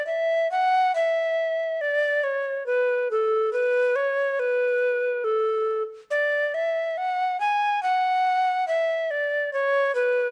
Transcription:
\new Staff \with { instrumentName = "Recorder" } { \time 4/4 \key e \mixolydian \tempo 4 = 70 e''8 fis''8 e''4 d''8 cis''8 b'8 a'8 | b'8 cis''8 b'4 a'8 r8 d''8 e''8 | fis''8 gis''8 fis''4 e''8 d''8 cis''8 b'8 | }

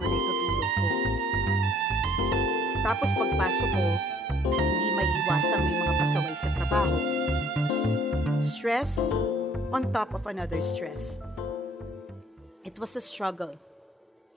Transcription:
<<
  \new Staff \with { instrumentName = "Violin" } { \time 4/4 \key g \dorian \tempo 4 = 106 c'''4 bes''4 bes''8. a''8. c'''8 | a''4 g''4 a''8 g''4 r16. c'''32 | bes''4 a''4 a''8. g''16 f''8 f''8~ | f''2. r4 |
r1 | r1 | }
  \new Staff \with { instrumentName = "FM electric piano" } { \time 4/4 \key g \dorian << { r1 | r1 | r1 | r1 |
r1 | r2. <g'' c'''>16 <e'' a''>16 <d'' g''>16 <c'' f''>16 | } \\ { <c' f' g' a' bes'>4 r8 <bes c' f' g' bes'>4~ <bes c' f' g' bes'>16 r4 <a c' f' g' bes'>16 | <c' f' g' a' bes'>4 r8 <c' f' g' a' bes'>4~ <c' f' g' a' bes'>16 r4 <a c' f' g' c''>16 | <a d' e' f' c''>4 r8 <a d' e' f' c''>4~ <a d' e' f' c''>16 r4 <a d' e' f' c''>16 | <a c' d' f' bes' c''>4 r8 <a c' d' f' c''>4~ <a c' d' f' c''>16 r4 <a d' e' f' c''>16 |
<bes f' a' c''>4~ <bes f' a' c''>16 r4 r16 <bes f' a' c''>4 r8 | <bes f' a' c''>4~ <bes f' a' c''>16 r4 r16 <a bes f' a' c''>4 r8 | } >> }
  \new Staff \with { instrumentName = "FM bass" } { \clef bass \time 4/4 \key g \dorian g,,16 r8 g,,16 g,16 g,16 r16 a,,16 r16 g,,16 g,8 r16 a,,16 f,,16 fis,,16 | g,,16 r8 g,,16 g,16 g,16 r16 d,16 r16 g,,16 g,8 r8 cis,8 | d,16 r8 d,16 d16 d16 r16 d,16 r16 d,16 d8 r16 d,16 c,16 cis,16 | d,16 r8 d,16 d16 d16 r16 a,16 r16 d,16 d8 r8 fis,,8 |
g,,16 r8 g,,16 g,16 g,16 r16 a,,16 r16 g,,16 g,8 r16 a,,16 f,,16 fis,,16 | g,,16 r8 g,,16 g,16 g,16 r16 d,16 r16 g,,16 g,8 r8 fis,,8 | }
>>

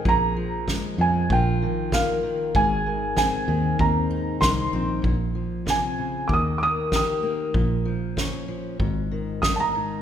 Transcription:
<<
  \new Staff \with { instrumentName = "Felt piano" } { \time 4/4 \key bes \dorian \tempo 4 = 96 bes''4 r8 aes''8 g''4 f''4 | aes''4 aes''4 bes''4 c'''8. r16 | r4 aes''4 <d''' ees'''>8 <d''' ees'''>8 ees'''4 | r2. ees'''16 <a'' bes''>8. | }
  \new Staff \with { instrumentName = "Steel-string acoustic guitar" } { \clef bass \time 4/4 \key bes \dorian << { aes'4 aes4 f'4 bes4 | aes'4 c'4 c'8 ees'4 c'8 | r2. g'4 | r4 des'4 r2 | } \\ { bes,8 f4 f8 bes,8 ees4 ees8 | aes,8 ees4 ees4. ees4 | bes,8 f8 c8 des8 ees8 bes4 bes8 | bes,8 f4 f8 aes,8 ees8 g,8 aes,8 | } >> }
  \new Staff \with { instrumentName = "Fingered electric bass" } { \clef bass \time 4/4 \key bes \dorian bes,,4. f,8 bes,,2 | aes,,4. ees,8 ees,4 c,8 bes,,8 | bes,,2 ees,2 | bes,,2 aes,,2 | }
  \new DrumStaff \with { instrumentName = "Drums" } \drummode { \time 4/4 bd4 <bd sn>4 bd4 <bd sn>4 | bd4 <bd sn>4 bd4 <bd sn>4 | bd4 <bd sn>4 bd4 <bd sn>4 | bd4 <bd sn>4 bd4 <bd sn>4 | }
>>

